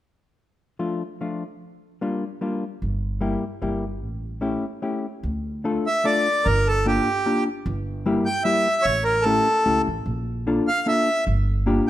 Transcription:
0.79 F3 A3 D4 F4
1.21 F3 A3 D4 F4
2.01 G3 A#3 D4 F4
2.41 G3 A#3 D4 F4
2.82 G1
3.21 G3 A#3 E4 G4
3.62 G1 G3 A#3 E4 G4
4.02 A1
4.41 A3 C#4 E4 G4
4.82 A3 C#4 E4 G4
5.23 D2
5.64 A3 D4 F4 A4
5.87 E5
6.04 A3 D4 F4 A4 D5
6.45 G1 A#4
6.68 A4
6.86 A#3 D4 F4 G4
7.26 A#3 D4 F4 G4
7.66 G1
8.06 G3 A#3 E4 G4
8.26 G5
8.44 G3 A#3 E4 G4 E5
8.82 A1 C#5
9.04 A#4
9.22 A3 C#4 G4 A4
9.26 E4
9.66 C#2 A3 C#4 E4 G4
9.87 A1
10.06 A#1
10.47 A#3 D4 F4 A4
10.68 F5
10.86 A#3 D4 F4 A4 E5
11.27 G1
11.66 A#3 D4 F4 G4

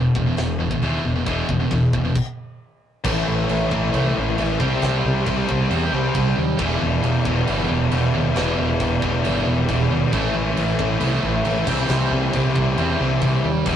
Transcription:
Already playing: E2 B2
0.15 E1 E2 B2, kick
0.26 E2 B2
0.37 E1 E2 B2, snare, china
0.59 E2 B2
0.70 E2 B2, kick
0.82 D#2 E2 B2 E3, china
1.04 E1 E2 B2
1.15 E2 B2
1.26 E1 E2 B2 E3, kick, china
1.49 E1 E2 B2, kick
1.60 E2 B2
1.71 E1 E2 B2, kick, china
1.93 E1 E2 B2, kick
2.05 E2 B2
2.15 kick, crash
3.04 A1 A2 E3 A3, kick, crash
3.12 A2 E3
3.19 A2 E3
3.26 A1 A2 E3
3.35 A2 E3
3.43 A2 E3
3.49 A1 A2 E3, crash
3.58 A2 E3
3.66 A2 E3 A3
3.71 A1 A2 E3, kick
3.83 A2 E3
3.90 C2 A2 E3 A3, crash
3.97 A2 E3
4.05 A2 E3
4.13 A2 E3
4.17 A1 A2 E3
4.28 A2 E3
4.36 A1 A2 E3 A3, crash
4.44 A2 E3
4.51 A2 E3
4.59 C2 C3 G3 C4, kick
4.68 C3 G3
4.75 C3 G3
4.82 C2 C3 G3 C4, snare, crash
4.90 C3 G3
4.98 C3 G3
5.05 C2 C3 G3
5.13 C3 G3
5.21 C3 G3
5.26 C2 C3 G3 C4, kick, crash
5.30 G3
5.37 C3 G3
5.45 C2 C3 G3, kick
5.53 C3 G3
5.60 C3 G3
5.67 E2 C3 G3 C4, crash
5.76 C3 G3
5.84 C3 G3
5.91 C2 C3 G3 C4
5.99 C3 G3
6.06 C3 G3
6.14 C2 C3 G3, kick, crash
6.21 C3 G3
6.29 C3 G3
6.36 D#2 C3 G3
6.57 E1 E2 B2 E3 G3, kick, crash
6.67 E3 G3
6.75 E3 G3
6.80 E1 E2 B2 E3 G3
6.90 E3 G3
6.97 E3 G3
7.02 E1 E2 B2 E3 G3, crash
7.13 E3 G3
7.20 E3 G3
7.25 E1 E2 B2 E3, kick
7.29 G3
7.36 E3 G3
7.44 E2 B2 E3 G3, crash
7.48 G1 E3 G3
7.59 E3 G3
7.66 E1 E2 B2 E3 G3
7.73 E3 G3
7.81 E3 G3
7.89 E1 E2 B2 E3 G3, crash
7.93 B2 E3 G3
8.04 E3 G3
8.12 D#2 E2 B2 E3 G3
8.20 E3 G3
8.27 E3 G3
8.35 E1 E2 B2 E3 G3, snare, crash
8.44 E3 G3
8.51 E3 G3
8.58 E1 E2 B2 E3 G3
8.66 E3 G3
8.75 E3 G3
8.80 E1 E2 B2 E3 G3, kick, crash
8.89 E3 G3
8.98 E3 G3
9.02 E1 E2 B2 E3, kick
9.06 G3
9.12 E3 G3
9.20 E2 E3 G3
9.25 G1 B2 E3 G3, crash
9.35 E3 G3
9.43 E1 E2 E3 G3
9.47 B2 E3
9.51 G3
9.57 E3 G3
9.65 E1 E2 B2 E3 G3, kick, crash
9.70 B2 E3
9.74 G3
9.81 E3 G3
9.89 D#2 E2 B2 E3 G3
9.96 E3 G3
10.04 E3 G3
10.12 A1 A2 E3 A3, kick, crash
10.20 A2 E3
10.28 A2 E3
10.34 A1 A2 E3
10.43 A2 E3
10.51 A2 E3
10.56 A1 A2 E3, crash
10.66 A2 E3
10.73 A2 E3
10.79 A1 A2 E3 A3, kick
10.89 A2 E3
10.97 C2 A2 E3 A3, crash
11.05 A2 E3
11.13 A2 E3
11.20 A1 A2 E3
11.27 A2 E3
11.36 A2 E3
11.43 A1 A2 E3, crash
11.48 A2 E3 A3
11.59 A2 E3
11.67 C2 C3 E3 G3 C4, kick, crash
11.74 C3 E3
11.82 C3 E3
11.89 C2 C3 E3 G3 C4, snare, crash
11.98 C3 E3
12.05 C3 E3
12.11 C2 C3 E3 G3
12.21 C3 E3
12.28 C3 E3
12.33 C2 C3 G3 C4, kick, crash
12.38 E3
12.43 C3 E3
12.51 C3 E3
12.56 C2 E3 G3, kick
12.60 C3
12.67 C3 E3
12.75 E2 C3 E3 G3 C4, crash
12.82 C3 E3
12.90 C3 E3
12.97 C2 C3 E3 G3 C4
13.02 C3 E3 G3
13.13 C3 E3
13.20 C2 C3 E3 G3, kick, crash
13.28 C3 E3
13.37 C3 E3
13.44 D#2 C3 G3
13.66 E1 E2 B2 E3 G3, kick, crash

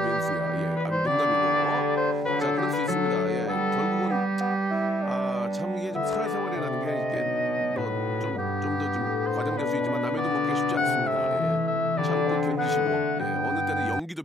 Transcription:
Already playing: E3 G3 B3 G4
0.48 B3 G4
0.76 B4
0.91 C5
1.06 D3 G3 D5
1.67 A3 G4
1.97 C5
2.25 D3 F#3 B4
2.41 A4
2.57 G4
2.73 B4
2.88 F#3 A3 F#4 A4
3.48 G3 B3 A4
4.10 B3 G4
4.41 B3
4.71 B3 E4
5.03 D4
5.34 B3 D4 G4
5.91 D3 A3 F#4
5.95 B3 E5
6.26 D5
6.55 C3 A3
6.85 D#5
7.13 B2 F#3 D#4 F#4
7.73 A2 F#3 D#4 F#4 B4
8.33 G2 G3 D4 G4
8.37 G2 B3 G4
8.97 A2
9.27 C5
9.54 B2 B3 D4 F#4 B4
9.58 D4
9.88 D4
10.14 D3 B3 D4 F#4 D5
10.48 B3
10.75 C3 A3 C4 E4 F#5
11.07 E5
11.37 E3
11.67 E5
11.95 D3 G3 C4 A4 D5
12.28 C4
12.55 D3 B3 C4 D4 A4
12.59 F#5
12.88 A3
13.16 B3 D4 G4 G5
13.20 G2

